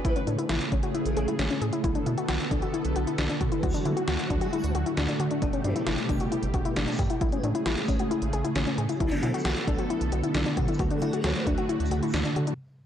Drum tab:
HH |xxxxxxxxxxxxxxxx|xxxxxxxxxxxxxxxx|xxxxxxxxxxxxxxxx|xxxxxxxxxxxxxxxx|
SD |----o-------o---|----o-------o---|----o-------o---|----o-------o---|
BD |o-----o---------|o-----o-------o-|o-----o---------|o-----o---o---o-|

HH |xxxxxxxxxxxxxxxx|xxxxxxxxxxxxxxxx|xxxxxxxxxxxxxxxx|
SD |----o-------o---|----o-------o---|----o-------o---|
BD |o-----o---------|o-----o-------o-|o-----o---------|